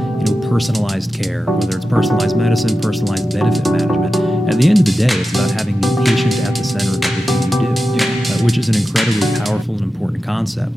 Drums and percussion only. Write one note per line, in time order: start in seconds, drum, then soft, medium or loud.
0.26 closed hi-hat medium
0.65 closed hi-hat soft
0.75 closed hi-hat medium
0.89 closed hi-hat soft
1.13 closed hi-hat soft
1.23 closed hi-hat medium
1.62 closed hi-hat soft
1.72 closed hi-hat medium
2.20 closed hi-hat medium
2.58 closed hi-hat soft
2.68 closed hi-hat medium
2.82 closed hi-hat soft
3.07 closed hi-hat soft
3.17 closed hi-hat medium
3.31 closed hi-hat soft
3.55 closed hi-hat soft
3.65 closed hi-hat medium
3.79 closed hi-hat soft
4.13 closed hi-hat medium
4.52 closed hi-hat soft
4.62 closed hi-hat medium
4.76 closed hi-hat medium
4.86 open hi-hat loud
5.00 closed hi-hat soft
5.10 clap loud
5.10 closed hi-hat medium
5.24 open hi-hat medium
5.34 open hi-hat loud
5.49 closed hi-hat medium
5.59 closed hi-hat medium
5.83 open hi-hat loud
6.07 clap loud
6.07 closed hi-hat medium
6.31 open hi-hat loud
6.45 closed hi-hat soft
6.55 closed hi-hat medium
6.69 closed hi-hat soft
6.79 open hi-hat loud
6.94 closed hi-hat soft
7.03 clap loud
7.03 closed hi-hat medium
7.28 open hi-hat loud
7.42 closed hi-hat medium
7.52 closed hi-hat medium
7.76 open hi-hat loud
8.00 clap loud
8.00 closed hi-hat medium
8.25 open hi-hat loud
8.39 closed hi-hat soft
8.49 closed hi-hat medium
8.63 closed hi-hat soft
8.73 open hi-hat loud
8.87 closed hi-hat soft
8.97 clap loud
8.97 closed hi-hat medium
9.11 open hi-hat medium
9.21 open hi-hat loud
9.36 closed hi-hat soft
9.46 closed hi-hat medium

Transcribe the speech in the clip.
you know, personalized care, whether it's personalized medicine, personalized benefit management, at the end of the day, it's about having the patient at the center of everything you do. Yeah. Uh, which is an incredibly powerful and important concept.